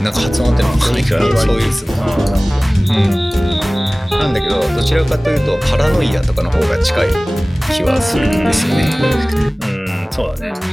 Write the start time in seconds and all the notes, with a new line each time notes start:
Already playing: E2
0.15 C#2 A#2 D#4 G#4 B4, ride
0.33 snare
0.44 B1, hi-hat pedal, ride
0.62 snare, ride
0.73 A#1, ride
1.02 G#1, hi-hat pedal, ride
1.20 G#4, snare, ride
1.30 G1 G4, ride
1.58 F#1, hi-hat pedal, ride
1.77 muted upright bass stroke, ride
1.89 F1, snare
2.06 snare
2.16 G1 G#3 B3 D4 F4, snare, hi-hat pedal
2.35 kick, crash
2.46 C2, snare
2.64 kick
2.75 G2, hi-hat pedal, ride
2.93 G4, ride
3.04 F2 F4, ride
3.32 D#2 G3 C4 F4 G#4, hi-hat pedal, ride
3.51 D#4, ride
3.61 G2 G3 C4 F4 G#4, ride
3.91 F2, hi-hat pedal, ride
4.11 G#4
4.21 D#2 G4, ride
4.38 muted upright bass stroke
4.49 D2, hi-hat pedal, ride
4.67 F4, kick
4.78 C2 C4 F4 G4 G#4, ride
5.07 A#1, hi-hat pedal, ride
5.25 D5
5.36 G1 C5, ride
5.64 F1, hi-hat pedal, ride
5.83 A#4
5.92 C2 D#3 G#3 D4 F4, ride
6.23 A#1, hi-hat pedal, ride
6.40 ride
6.52 D2 A#4, ride
6.63 G#4
6.74 A#4
6.80 D#2 C5, hi-hat pedal
6.98 A#4, snare
7.09 F2, kick, crash
7.14 G#4
7.26 G3 C4 F4 G#4, snare, ride
7.38 D2, hi-hat pedal, ride
7.48 C2
7.56 G#1, ride
7.67 D#2 D#4, ride
7.84 C4, muted upright bass stroke, kick
7.96 E2 A#3, hi-hat pedal, ride
8.13 D#3 G#3 D4 F4, snare, ride
8.24 F2 D#4, ride
8.45 A#3
8.52 G2, hi-hat pedal, ride
8.69 F3 A#3 D#4 G4, ride
8.81 D#2, ride
8.99 G#3 D4 G4 A#4 C5
9.10 D2, hi-hat pedal, ride
9.15 G4
9.29 G#4, ride
9.40 C2, ride